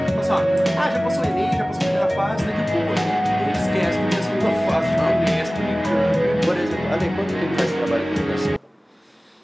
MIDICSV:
0, 0, Header, 1, 8, 480
1, 0, Start_track
1, 0, Key_signature, 5, "minor"
1, 0, Tempo, 576923
1, 67, Time_signature, 4, 2, 24, 8
1, 7124, End_track
2, 0, Start_track
2, 0, Title_t, "Celesta"
2, 0, Program_c, 0, 8
2, 3432, Note_on_c, 0, 82, 50
2, 4117, Note_off_c, 0, 82, 0
2, 4865, Note_on_c, 0, 83, 56
2, 5855, Note_off_c, 0, 83, 0
2, 7124, End_track
3, 0, Start_track
3, 0, Title_t, "Soft synth lead"
3, 0, Program_c, 1, 80
3, 67, Note_on_c, 1, 73, 112
3, 551, Note_on_c, 1, 76, 114
3, 563, Note_off_c, 1, 73, 0
3, 1028, Note_on_c, 1, 78, 107
3, 1041, Note_off_c, 1, 76, 0
3, 1515, Note_on_c, 1, 73, 101
3, 1527, Note_off_c, 1, 78, 0
3, 1742, Note_on_c, 1, 75, 112
3, 1755, Note_off_c, 1, 73, 0
3, 2471, Note_on_c, 1, 78, 111
3, 2483, Note_off_c, 1, 75, 0
3, 2952, Note_on_c, 1, 75, 102
3, 2964, Note_off_c, 1, 78, 0
3, 3667, Note_on_c, 1, 76, 118
3, 3680, Note_off_c, 1, 75, 0
3, 4633, Note_on_c, 1, 75, 94
3, 4645, Note_off_c, 1, 76, 0
3, 4870, Note_off_c, 1, 75, 0
3, 4877, Note_on_c, 1, 73, 96
3, 5118, Note_on_c, 1, 71, 89
3, 5131, Note_off_c, 1, 73, 0
3, 5361, Note_on_c, 1, 68, 94
3, 5373, Note_off_c, 1, 71, 0
3, 5600, Note_on_c, 1, 66, 96
3, 5612, Note_off_c, 1, 68, 0
3, 6020, Note_on_c, 1, 68, 71
3, 6032, Note_off_c, 1, 66, 0
3, 6099, Note_on_c, 1, 66, 74
3, 6112, Note_off_c, 1, 68, 0
3, 6170, Note_on_c, 1, 64, 76
3, 6183, Note_off_c, 1, 66, 0
3, 6244, Note_on_c, 1, 66, 79
3, 6257, Note_off_c, 1, 64, 0
3, 6318, Note_on_c, 1, 70, 94
3, 6330, Note_off_c, 1, 66, 0
3, 6795, Note_on_c, 1, 68, 95
3, 6807, Note_off_c, 1, 70, 0
3, 7124, Note_off_c, 1, 68, 0
3, 7124, End_track
4, 0, Start_track
4, 0, Title_t, "Clean electric guitar"
4, 0, Program_c, 2, 27
4, 0, Note_on_c, 2, 61, 64
4, 0, Note_on_c, 2, 63, 55
4, 0, Note_on_c, 2, 70, 68
4, 62, Note_on_c, 2, 54, 79
4, 112, Note_off_c, 2, 63, 0
4, 306, Note_on_c, 2, 64, 57
4, 331, Note_off_c, 2, 70, 0
4, 542, Note_on_c, 2, 70, 64
4, 774, Note_off_c, 2, 64, 0
4, 784, Note_on_c, 2, 64, 58
4, 1025, Note_off_c, 2, 61, 0
4, 1029, Note_on_c, 2, 61, 64
4, 1260, Note_off_c, 2, 70, 0
4, 1270, Note_on_c, 2, 70, 62
4, 1499, Note_off_c, 2, 64, 0
4, 1509, Note_on_c, 2, 64, 55
4, 1738, Note_off_c, 2, 70, 0
4, 1748, Note_on_c, 2, 70, 66
4, 2014, Note_off_c, 2, 54, 0
4, 2036, Note_off_c, 2, 61, 0
4, 2036, Note_off_c, 2, 64, 0
4, 2036, Note_off_c, 2, 70, 0
4, 7031, Note_on_c, 2, 68, 63
4, 7124, Note_off_c, 2, 68, 0
4, 7124, End_track
5, 0, Start_track
5, 0, Title_t, "Overdriven electric guitar"
5, 0, Program_c, 3, 29
5, 1989, Note_on_c, 3, 44, 70
5, 1994, Note_on_c, 3, 51, 74
5, 2001, Note_on_c, 3, 54, 72
5, 2006, Note_on_c, 3, 59, 74
5, 2010, Note_on_c, 3, 63, 82
5, 2018, Note_on_c, 3, 68, 82
5, 2208, Note_off_c, 3, 68, 0
5, 2218, Note_on_c, 3, 68, 57
5, 2226, Note_off_c, 3, 63, 0
5, 2228, Note_off_c, 3, 44, 0
5, 2231, Note_off_c, 3, 51, 0
5, 2234, Note_off_c, 3, 54, 0
5, 2236, Note_on_c, 3, 63, 51
5, 2237, Note_off_c, 3, 59, 0
5, 2246, Note_on_c, 3, 59, 43
5, 2262, Note_on_c, 3, 54, 45
5, 2442, Note_off_c, 3, 54, 0
5, 2452, Note_on_c, 3, 54, 57
5, 2461, Note_off_c, 3, 59, 0
5, 2463, Note_off_c, 3, 68, 0
5, 2471, Note_on_c, 3, 59, 61
5, 2472, Note_off_c, 3, 63, 0
5, 2481, Note_on_c, 3, 63, 58
5, 2494, Note_on_c, 3, 68, 61
5, 2684, Note_off_c, 3, 68, 0
5, 2694, Note_on_c, 3, 68, 50
5, 2700, Note_off_c, 3, 54, 0
5, 2701, Note_off_c, 3, 63, 0
5, 2709, Note_off_c, 3, 59, 0
5, 2711, Note_on_c, 3, 63, 47
5, 2725, Note_on_c, 3, 59, 45
5, 2735, Note_on_c, 3, 54, 44
5, 2933, Note_off_c, 3, 54, 0
5, 2936, Note_on_c, 3, 44, 69
5, 2939, Note_on_c, 3, 51, 73
5, 2941, Note_off_c, 3, 68, 0
5, 2943, Note_on_c, 3, 54, 83
5, 2945, Note_off_c, 3, 59, 0
5, 2949, Note_off_c, 3, 63, 0
5, 2955, Note_on_c, 3, 59, 83
5, 2958, Note_on_c, 3, 63, 89
5, 2964, Note_on_c, 3, 68, 80
5, 3164, Note_off_c, 3, 68, 0
5, 3174, Note_on_c, 3, 68, 52
5, 3182, Note_off_c, 3, 44, 0
5, 3183, Note_off_c, 3, 51, 0
5, 3183, Note_off_c, 3, 63, 0
5, 3185, Note_off_c, 3, 54, 0
5, 3191, Note_off_c, 3, 59, 0
5, 3193, Note_on_c, 3, 63, 53
5, 3200, Note_on_c, 3, 59, 48
5, 3216, Note_on_c, 3, 54, 44
5, 3398, Note_off_c, 3, 54, 0
5, 3408, Note_on_c, 3, 54, 57
5, 3416, Note_off_c, 3, 59, 0
5, 3421, Note_off_c, 3, 68, 0
5, 3426, Note_on_c, 3, 59, 61
5, 3428, Note_off_c, 3, 63, 0
5, 3438, Note_on_c, 3, 63, 62
5, 3453, Note_on_c, 3, 68, 61
5, 3644, Note_off_c, 3, 68, 0
5, 3654, Note_on_c, 3, 68, 52
5, 3658, Note_off_c, 3, 54, 0
5, 3661, Note_off_c, 3, 63, 0
5, 3667, Note_off_c, 3, 59, 0
5, 3671, Note_on_c, 3, 63, 50
5, 3682, Note_on_c, 3, 59, 41
5, 3694, Note_on_c, 3, 54, 40
5, 3892, Note_on_c, 3, 52, 70
5, 3897, Note_off_c, 3, 54, 0
5, 3899, Note_off_c, 3, 59, 0
5, 3900, Note_on_c, 3, 56, 70
5, 3901, Note_off_c, 3, 68, 0
5, 3904, Note_off_c, 3, 63, 0
5, 3908, Note_on_c, 3, 59, 81
5, 3914, Note_on_c, 3, 63, 73
5, 3921, Note_on_c, 3, 68, 84
5, 4116, Note_off_c, 3, 68, 0
5, 4126, Note_on_c, 3, 68, 55
5, 4140, Note_off_c, 3, 52, 0
5, 4141, Note_off_c, 3, 63, 0
5, 4144, Note_off_c, 3, 56, 0
5, 4148, Note_off_c, 3, 59, 0
5, 4151, Note_on_c, 3, 63, 49
5, 4166, Note_on_c, 3, 59, 44
5, 4362, Note_on_c, 3, 56, 64
5, 4371, Note_off_c, 3, 59, 0
5, 4377, Note_off_c, 3, 68, 0
5, 4381, Note_on_c, 3, 59, 71
5, 4382, Note_off_c, 3, 63, 0
5, 4392, Note_on_c, 3, 63, 70
5, 4406, Note_on_c, 3, 68, 70
5, 4599, Note_off_c, 3, 68, 0
5, 4609, Note_on_c, 3, 68, 54
5, 4615, Note_off_c, 3, 56, 0
5, 4624, Note_off_c, 3, 59, 0
5, 4625, Note_off_c, 3, 63, 0
5, 4635, Note_on_c, 3, 63, 52
5, 4656, Note_on_c, 3, 59, 47
5, 4853, Note_on_c, 3, 52, 73
5, 4858, Note_off_c, 3, 59, 0
5, 4858, Note_off_c, 3, 68, 0
5, 4860, Note_on_c, 3, 56, 78
5, 4864, Note_off_c, 3, 63, 0
5, 4868, Note_on_c, 3, 59, 81
5, 4874, Note_on_c, 3, 63, 85
5, 4879, Note_on_c, 3, 68, 86
5, 5079, Note_off_c, 3, 68, 0
5, 5089, Note_on_c, 3, 68, 57
5, 5100, Note_off_c, 3, 52, 0
5, 5104, Note_off_c, 3, 56, 0
5, 5104, Note_off_c, 3, 63, 0
5, 5108, Note_off_c, 3, 59, 0
5, 5114, Note_on_c, 3, 63, 53
5, 5134, Note_on_c, 3, 59, 42
5, 5328, Note_on_c, 3, 56, 62
5, 5334, Note_off_c, 3, 59, 0
5, 5339, Note_off_c, 3, 68, 0
5, 5344, Note_on_c, 3, 59, 57
5, 5345, Note_off_c, 3, 63, 0
5, 5355, Note_on_c, 3, 63, 60
5, 5369, Note_on_c, 3, 68, 67
5, 5568, Note_off_c, 3, 68, 0
5, 5578, Note_off_c, 3, 56, 0
5, 5578, Note_on_c, 3, 68, 50
5, 5586, Note_off_c, 3, 59, 0
5, 5587, Note_off_c, 3, 63, 0
5, 5597, Note_on_c, 3, 63, 42
5, 5615, Note_on_c, 3, 59, 42
5, 5822, Note_on_c, 3, 54, 81
5, 5823, Note_off_c, 3, 68, 0
5, 5827, Note_off_c, 3, 63, 0
5, 5829, Note_on_c, 3, 61, 77
5, 5834, Note_off_c, 3, 59, 0
5, 5837, Note_on_c, 3, 63, 82
5, 5844, Note_on_c, 3, 70, 78
5, 6036, Note_off_c, 3, 70, 0
5, 6046, Note_on_c, 3, 70, 54
5, 6061, Note_off_c, 3, 63, 0
5, 6065, Note_off_c, 3, 54, 0
5, 6068, Note_off_c, 3, 61, 0
5, 6071, Note_on_c, 3, 63, 52
5, 6090, Note_on_c, 3, 61, 42
5, 6296, Note_on_c, 3, 54, 63
5, 6297, Note_off_c, 3, 61, 0
5, 6297, Note_off_c, 3, 70, 0
5, 6307, Note_on_c, 3, 61, 65
5, 6309, Note_off_c, 3, 63, 0
5, 6321, Note_on_c, 3, 63, 64
5, 6334, Note_on_c, 3, 70, 67
5, 6535, Note_off_c, 3, 70, 0
5, 6542, Note_off_c, 3, 54, 0
5, 6545, Note_on_c, 3, 70, 54
5, 6547, Note_off_c, 3, 61, 0
5, 6554, Note_off_c, 3, 63, 0
5, 6564, Note_on_c, 3, 63, 52
5, 6583, Note_on_c, 3, 61, 47
5, 6781, Note_off_c, 3, 61, 0
5, 6782, Note_on_c, 3, 54, 75
5, 6786, Note_off_c, 3, 70, 0
5, 6790, Note_off_c, 3, 63, 0
5, 6791, Note_on_c, 3, 61, 81
5, 6800, Note_on_c, 3, 63, 81
5, 6809, Note_on_c, 3, 70, 82
5, 7011, Note_off_c, 3, 70, 0
5, 7021, Note_on_c, 3, 70, 59
5, 7025, Note_off_c, 3, 54, 0
5, 7029, Note_off_c, 3, 61, 0
5, 7034, Note_off_c, 3, 63, 0
5, 7044, Note_on_c, 3, 63, 46
5, 7064, Note_on_c, 3, 61, 47
5, 7124, Note_off_c, 3, 61, 0
5, 7124, Note_off_c, 3, 63, 0
5, 7124, Note_off_c, 3, 70, 0
5, 7124, End_track
6, 0, Start_track
6, 0, Title_t, "String machine"
6, 0, Program_c, 4, 50
6, 0, Note_on_c, 4, 58, 65
6, 0, Note_on_c, 4, 61, 64
6, 0, Note_on_c, 4, 66, 87
6, 65, Note_on_c, 4, 52, 76
6, 1953, Note_off_c, 4, 61, 0
6, 1957, Note_off_c, 4, 58, 0
6, 1967, Note_off_c, 4, 52, 0
6, 1981, Note_on_c, 4, 54, 72
6, 1985, Note_on_c, 4, 56, 65
6, 1985, Note_on_c, 4, 59, 69
6, 3874, Note_off_c, 4, 66, 0
6, 3909, Note_on_c, 4, 52, 84
6, 5793, Note_off_c, 4, 56, 0
6, 5793, Note_off_c, 4, 59, 0
6, 5809, Note_off_c, 4, 52, 0
6, 5830, Note_on_c, 4, 61, 70
6, 5835, Note_on_c, 4, 58, 73
6, 5835, Note_on_c, 4, 66, 85
6, 7124, Note_off_c, 4, 54, 0
6, 7124, Note_off_c, 4, 58, 0
6, 7124, Note_off_c, 4, 61, 0
6, 7124, Note_off_c, 4, 66, 0
6, 7124, End_track
7, 0, Start_track
7, 0, Title_t, "Fretless electric bass"
7, 0, Program_c, 5, 35
7, 68, Note_on_c, 5, 30, 88
7, 279, Note_off_c, 5, 30, 0
7, 312, Note_on_c, 5, 30, 87
7, 627, Note_off_c, 5, 30, 0
7, 790, Note_on_c, 5, 30, 91
7, 1000, Note_off_c, 5, 30, 0
7, 1027, Note_on_c, 5, 30, 93
7, 1238, Note_off_c, 5, 30, 0
7, 1268, Note_on_c, 5, 30, 99
7, 1479, Note_off_c, 5, 30, 0
7, 1502, Note_on_c, 5, 32, 91
7, 1716, Note_off_c, 5, 32, 0
7, 1750, Note_on_c, 5, 30, 80
7, 1960, Note_off_c, 5, 30, 0
7, 1986, Note_on_c, 5, 32, 90
7, 2198, Note_off_c, 5, 32, 0
7, 2224, Note_on_c, 5, 32, 94
7, 2542, Note_off_c, 5, 32, 0
7, 2705, Note_on_c, 5, 32, 98
7, 2917, Note_off_c, 5, 32, 0
7, 2946, Note_on_c, 5, 32, 96
7, 3158, Note_off_c, 5, 32, 0
7, 3184, Note_on_c, 5, 32, 83
7, 3397, Note_off_c, 5, 32, 0
7, 3421, Note_on_c, 5, 34, 81
7, 3635, Note_off_c, 5, 34, 0
7, 3665, Note_on_c, 5, 30, 87
7, 3877, Note_off_c, 5, 30, 0
7, 3905, Note_on_c, 5, 28, 87
7, 4117, Note_off_c, 5, 28, 0
7, 4143, Note_on_c, 5, 28, 93
7, 4462, Note_off_c, 5, 28, 0
7, 4621, Note_on_c, 5, 28, 95
7, 4835, Note_off_c, 5, 28, 0
7, 4857, Note_on_c, 5, 28, 100
7, 5073, Note_off_c, 5, 28, 0
7, 5108, Note_on_c, 5, 28, 95
7, 5319, Note_off_c, 5, 28, 0
7, 5341, Note_on_c, 5, 30, 84
7, 5555, Note_off_c, 5, 30, 0
7, 5577, Note_on_c, 5, 28, 93
7, 5793, Note_off_c, 5, 28, 0
7, 5826, Note_on_c, 5, 30, 93
7, 6038, Note_off_c, 5, 30, 0
7, 6068, Note_on_c, 5, 30, 86
7, 6385, Note_off_c, 5, 30, 0
7, 6542, Note_on_c, 5, 30, 95
7, 6756, Note_off_c, 5, 30, 0
7, 6787, Note_on_c, 5, 30, 100
7, 6999, Note_off_c, 5, 30, 0
7, 7032, Note_on_c, 5, 30, 85
7, 7124, Note_off_c, 5, 30, 0
7, 7124, End_track
8, 0, Start_track
8, 0, Title_t, "Drums"
8, 67, Note_on_c, 9, 36, 94
8, 67, Note_on_c, 9, 42, 55
8, 150, Note_off_c, 9, 36, 0
8, 151, Note_off_c, 9, 42, 0
8, 309, Note_on_c, 9, 42, 50
8, 393, Note_off_c, 9, 42, 0
8, 549, Note_on_c, 9, 38, 100
8, 550, Note_on_c, 9, 54, 59
8, 553, Note_on_c, 9, 42, 81
8, 632, Note_off_c, 9, 38, 0
8, 633, Note_off_c, 9, 54, 0
8, 636, Note_off_c, 9, 42, 0
8, 790, Note_on_c, 9, 42, 49
8, 874, Note_off_c, 9, 42, 0
8, 1029, Note_on_c, 9, 36, 89
8, 1030, Note_on_c, 9, 42, 73
8, 1112, Note_off_c, 9, 36, 0
8, 1113, Note_off_c, 9, 42, 0
8, 1267, Note_on_c, 9, 36, 85
8, 1267, Note_on_c, 9, 42, 47
8, 1350, Note_off_c, 9, 42, 0
8, 1351, Note_off_c, 9, 36, 0
8, 1500, Note_on_c, 9, 42, 72
8, 1504, Note_on_c, 9, 54, 55
8, 1505, Note_on_c, 9, 38, 113
8, 1583, Note_off_c, 9, 42, 0
8, 1587, Note_off_c, 9, 54, 0
8, 1588, Note_off_c, 9, 38, 0
8, 1745, Note_on_c, 9, 42, 46
8, 1828, Note_off_c, 9, 42, 0
8, 1986, Note_on_c, 9, 42, 63
8, 1987, Note_on_c, 9, 36, 101
8, 2069, Note_off_c, 9, 42, 0
8, 2070, Note_off_c, 9, 36, 0
8, 2225, Note_on_c, 9, 42, 53
8, 2308, Note_off_c, 9, 42, 0
8, 2469, Note_on_c, 9, 38, 97
8, 2470, Note_on_c, 9, 54, 55
8, 2473, Note_on_c, 9, 42, 77
8, 2552, Note_off_c, 9, 38, 0
8, 2553, Note_off_c, 9, 54, 0
8, 2556, Note_off_c, 9, 42, 0
8, 2710, Note_on_c, 9, 42, 52
8, 2794, Note_off_c, 9, 42, 0
8, 2947, Note_on_c, 9, 36, 80
8, 2951, Note_on_c, 9, 42, 73
8, 3030, Note_off_c, 9, 36, 0
8, 3034, Note_off_c, 9, 42, 0
8, 3187, Note_on_c, 9, 36, 81
8, 3187, Note_on_c, 9, 42, 49
8, 3270, Note_off_c, 9, 36, 0
8, 3270, Note_off_c, 9, 42, 0
8, 3422, Note_on_c, 9, 42, 66
8, 3426, Note_on_c, 9, 38, 112
8, 3426, Note_on_c, 9, 54, 56
8, 3505, Note_off_c, 9, 42, 0
8, 3509, Note_off_c, 9, 54, 0
8, 3510, Note_off_c, 9, 38, 0
8, 3665, Note_on_c, 9, 42, 47
8, 3748, Note_off_c, 9, 42, 0
8, 3905, Note_on_c, 9, 36, 96
8, 3907, Note_on_c, 9, 42, 57
8, 3988, Note_off_c, 9, 36, 0
8, 3990, Note_off_c, 9, 42, 0
8, 4141, Note_on_c, 9, 42, 49
8, 4224, Note_off_c, 9, 42, 0
8, 4384, Note_on_c, 9, 38, 102
8, 4385, Note_on_c, 9, 54, 58
8, 4389, Note_on_c, 9, 42, 77
8, 4468, Note_off_c, 9, 38, 0
8, 4469, Note_off_c, 9, 54, 0
8, 4472, Note_off_c, 9, 42, 0
8, 4623, Note_on_c, 9, 42, 46
8, 4706, Note_off_c, 9, 42, 0
8, 4866, Note_on_c, 9, 42, 71
8, 4949, Note_off_c, 9, 42, 0
8, 5106, Note_on_c, 9, 36, 80
8, 5107, Note_on_c, 9, 42, 52
8, 5190, Note_off_c, 9, 36, 0
8, 5191, Note_off_c, 9, 42, 0
8, 5343, Note_on_c, 9, 42, 68
8, 5347, Note_on_c, 9, 38, 115
8, 5347, Note_on_c, 9, 54, 54
8, 5426, Note_off_c, 9, 42, 0
8, 5430, Note_off_c, 9, 38, 0
8, 5430, Note_off_c, 9, 54, 0
8, 5584, Note_on_c, 9, 42, 47
8, 5668, Note_off_c, 9, 42, 0
8, 5826, Note_on_c, 9, 42, 61
8, 5828, Note_on_c, 9, 36, 97
8, 5910, Note_off_c, 9, 42, 0
8, 5911, Note_off_c, 9, 36, 0
8, 6064, Note_on_c, 9, 42, 51
8, 6147, Note_off_c, 9, 42, 0
8, 6310, Note_on_c, 9, 38, 102
8, 6311, Note_on_c, 9, 54, 59
8, 6314, Note_on_c, 9, 42, 78
8, 6393, Note_off_c, 9, 38, 0
8, 6394, Note_off_c, 9, 54, 0
8, 6397, Note_off_c, 9, 42, 0
8, 6548, Note_on_c, 9, 42, 50
8, 6631, Note_off_c, 9, 42, 0
8, 6790, Note_on_c, 9, 36, 80
8, 6791, Note_on_c, 9, 42, 74
8, 6873, Note_off_c, 9, 36, 0
8, 6874, Note_off_c, 9, 42, 0
8, 7028, Note_on_c, 9, 42, 50
8, 7030, Note_on_c, 9, 36, 75
8, 7112, Note_off_c, 9, 42, 0
8, 7114, Note_off_c, 9, 36, 0
8, 7124, End_track
0, 0, End_of_file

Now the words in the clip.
fala assim, ah, ah, já passou o Enem, já passou a primeira fase, tá de boa. É. E a gente esquece que tem a segunda fase de. Unesp, Unicamp. Por exemplo, Ale, quanto tempo faz trabalha com educação?